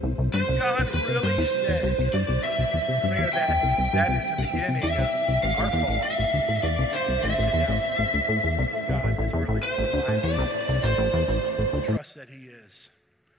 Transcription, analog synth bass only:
X:1
M:4/4
L:1/16
Q:1/4=100
K:Am
V:1 name="Analog synth bass" clef=bass
C,, C,, G,, C,, z C,, E,, C, G,, E,, z E,, C,, C,, G,, C,, | z C,, E,, C, G,, E,, z E,, C,, C,, G,, C,, z C,, E,, C, | E,, C,, z C,, A,,, A,,, E,, A,,, z A,,, D,, A,, E,, C,, z C,, | A,,, A,,, E,, A,,, z A,,, D,, A,, E,, C,, z C,, A,,, A,,, E,, A,,, |
z A,,, D,, A,, E,, C,, z C,, A,,, A,,, E,, A,,, z A,,, D,, A,, |]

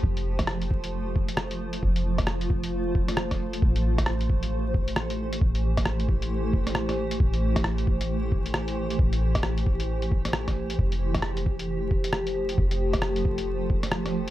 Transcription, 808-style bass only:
X:1
M:4/4
L:1/8
Q:"Swing 16ths" 1/4=134
K:Am
V:1 name="808-style bass" clef=bass
F,,,8 | F,,,8 | A,,,8 | A,,,8 |
A,,,8 | A,,,8 | F,,,8 | F,,,8 |]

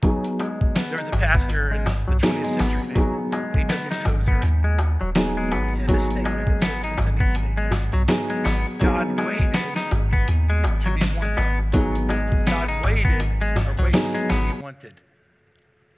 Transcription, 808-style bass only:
X:1
M:4/4
L:1/16
Q:"Swing 16ths" 1/4=82
K:G#m
V:1 name="808-style bass" clef=bass
z6 G,,,4- G,,, B,,, z2 G,,, z | z6 G,,,2 D,,3 D,,,3 G,,,2- | G,,,6 G,,,4- G,,, B,,, z2 G,,, z | z6 G,,,2 D,,2 G,,,4 G,,,2- |
G,,,6 G,,,4- G,,, B,,, z2 G,,, z |]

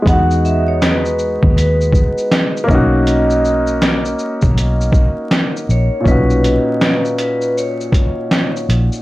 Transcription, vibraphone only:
X:1
M:4/4
L:1/16
Q:"Swing 16ths" 1/4=80
K:B
V:1 name="Vibraphone"
f2 e c B4 B6 z2 | z12 z2 c2 | B6 B2 c6 z2 |]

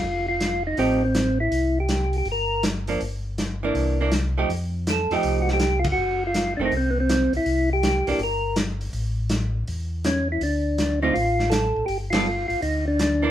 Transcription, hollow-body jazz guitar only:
X:1
M:4/4
L:1/8
Q:"Swing" 1/4=162
K:Cmix
V:1 name="Hollow-body jazz guitar"
z4 [F,A,_EG] z3 | z6 z [F,B,D] | z3 [E,B,D]2 [E,B,D] z [F,A,_EG] | z3 [F,A,_EG]3 z2 |
z3 [^D,A,C] z4 | z3 [E,B,D] z4 | z8 | z3 [D,A,CF] z4 |
z [G,=B,FA] z4 z [E,_B,D] |]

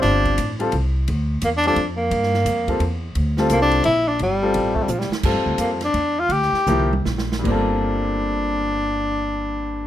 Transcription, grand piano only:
X:1
M:3/4
L:1/8
Q:"Swing" 1/4=173
K:Gdor
V:1 name="Grand piano"
[G,CFc]2 z [G,CFA] z2 | z3 [G,CFA] z2 | z3 [G,CFA] z2 | z [G,CFA]3 z2 |
z [G,CFA]3 z2 | [G,CFA]3 z3 | z2 [F,B,EG] z3 | [G,,G,B,CFA]6- |
[G,,G,B,CFA]6 |]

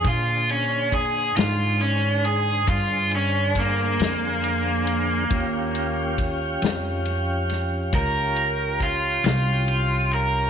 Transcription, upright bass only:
X:1
M:12/8
L:1/8
Q:3/8=46
K:Eb
V:1 name="Upright bass" clef=bass
B,,3 A,,3 G,,3 F,,3 | E,,3 F,,3 _D,,3 C,,3 |]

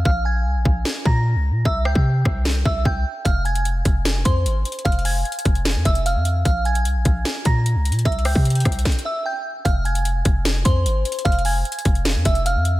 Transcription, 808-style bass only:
X:1
M:4/4
L:1/16
Q:1/4=150
K:Fm
V:1 name="808-style bass" clef=bass
B,,,4 C,, B,,, B,,,2 z2 B,,3 D,,3/2 B,,3/2 | C,,2 D,, C,3 C,,4 C,,2 C,,2 z2 | F,,,6 F,,,4 F,,2 A,,,2 z2 | F,,,4 z2 F,,,3 F,, F,,,3 F,,3 |
B,,,4 C,, B,,, B,,,2 z2 B,,3 D,,3/2 B,,3/2 | C,,2 D,, C,3 C,,2 z8 | F,,,6 F,,,4 F,,2 A,,,2 z2 | F,,,4 z2 F,,,3 F,, F,,,3 F,,3 |]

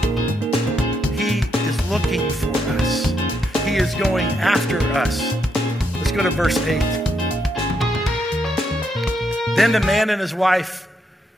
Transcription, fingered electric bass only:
X:1
M:4/4
L:1/16
Q:"Swing 16ths" 1/4=120
K:Bbm
V:1 name="Fingered electric bass" clef=bass
B,,,2 A,, z B,, z B,,, z D,, z B,, z B,,2 F,,2 | B,,, z A,,,2 A,,,2 B,,, z F,,2 B,,, z A,,,2 B,,, z | B,,,2 A,, z B,, z B,,, z D,, z B,, z B,,2 F,,2 | B,,, z A,,,2 A,,,2 B,,, z F,,2 B,,, z A,,,2 B,,, z |
B,,, z E,,2 z E,, z B,, z B,,, z B,,3 E,, z |]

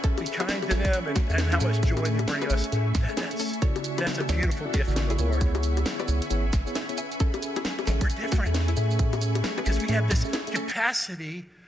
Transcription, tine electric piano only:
X:1
M:4/4
L:1/16
Q:"Swing 16ths" 1/4=134
K:A
V:1 name="Tine electric piano"
[CGAe]6 [CGAe] z2 [CGAe] z [CGAe]3 [CGAe]2 | [CGAe]6 [CGAe] z [CGAe] z2 [CGAe] z [CGAe] z2 | [C,EFd]6 [CEFd] z2 [CEFd] z [C,EFd]3 [B,EGc]2 | [B,EGc]6 [B,EGc] z [B,EGc] z2 [B,EGc] z [B,EGc] z2 |
[CGAe]6 [CGAe] z2 [CGAe] z [CGAe]3 [CGAe]2 | [CGAe]6 [CGAe] z [CGAe] z2 [CGAe] z [CGAe] z2 |]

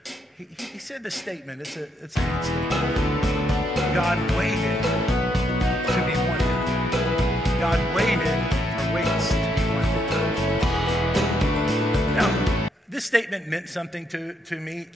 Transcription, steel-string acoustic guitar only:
X:1
M:4/4
L:1/16
Q:1/4=114
K:E
V:1 name="Steel-string acoustic guitar"
z16 | [E,,E,G,B,EG]4 [E,,E,G,B,EG] [G,B,EG] [F,B,=DA]3 [B,DA] [F,B,DA]2 [=D,F,B,DA] [B,DA] [A,CEA] [CEA] | [A,,A,CEA]4 [A,,A,CEA] [CEA] [B,DFc]3 [DFc] [B,DFc] [DFc] [B,DFc] [DFc] [B,DFc] [DFc] | [B,EGB]4 [B,EGB] [EGB] [B,EGB]3 [EGB] [B,EGB]2 [B,EGB] [EGB] [B,EGB] [EGB] |
[A,EAc]4 [A,EAc] [EAc] [A,EAc]3 [EAc] [A,EAc] [EAc] [A,EAc] [EAc] [A,EAc] [EAc] | [E,B,EGB] [EGB] [B,EGB]2 [E,B,EGB]2 [A,=DAB] [A,DAB]2 [A,DAB] [A,DAB] [A,DAB] [=D,F,A,DAB]2 [A,EAc]2 |]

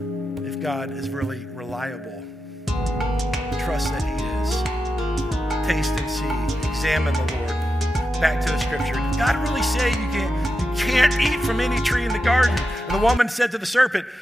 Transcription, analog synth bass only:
X:1
M:4/4
L:1/16
Q:"Swing 16ths" 1/4=91
K:G#dor
V:1 name="Analog synth bass" clef=bass
z16 | G,,,8 F,,,2 B,,,4 G,,,2 | G,,,8 G,,,2 D,,6 | G,,,8 G,,,2 B,,,4 G,,,2 |
G,,,8 G,,,2 D,,2 D,,, z D,,, C,, |]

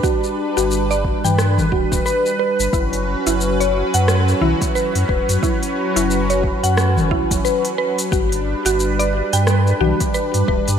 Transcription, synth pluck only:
X:1
M:4/4
L:1/16
Q:"Swing 16ths" 1/4=89
K:none
V:1 name="Synth pluck"
^F3 F z d z g3 F z B z B z | E3 E z ^c z ^f3 E z B z B z | E3 E z ^c z ^f3 E z B z B z | ^F3 F z d z g3 F z B z B z |]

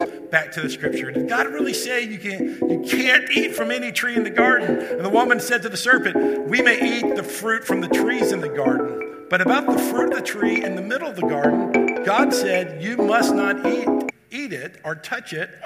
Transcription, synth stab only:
X:1
M:4/4
L:1/16
Q:"Swing 16ths" 1/4=136
K:Am
V:1 name="Synth stab"
z4 z [CEGAB] z [CEGAB] [CEGAB]2 [CEGAB] z3 [CDE^FB]2- | [CDE^FB]4- [CDEFB] [CDEFB] z [CDEFB] [CDEFB]2 [CDEFB] z3 [B,E=FGA]2- | [B,EFGA]4- [B,EFGA] [B,EFGA] z [B,EFGA] [B,EFGA]2 [B,EFGA] z3 [CDEF^G]2- | [CDEF^G]4- [CDEFG] [CDEFG] z [CDEFG] [CDEFG]2 z [CDEFB] z [CDEFG] z [CDEFG] |
z4 z [CEGAB] z [CEGAB] [CEGAB]2 [CEGAB] z3 [CDE^FB]2- | [CDE^FB]4- [CDEFB] [CDEFB] z [CDEFB] [CDEFB]2 [CDEFB] z3 [B,E=FGA]2- | [B,EFGA]4- [B,EFGA] [B,EFGA] z [B,EFGA] [B,EFGA]2 [B,EFGA] z3 [CDEF^G]2- | [CDEF^G]4- [CDEFG] [CDEFG] z [CDEFG] [CDEFG]2 z [CDEFB] z [CDEFG] z2 |]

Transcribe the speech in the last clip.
back to the scripture. Did God really say you can't, you can't eat from any tree in the garden? And the woman said to the serpent, We may eat the fruit from the trees in the garden, but about the fruit of the tree in the middle of the garden, God said, You must not eat, eat it or touch it,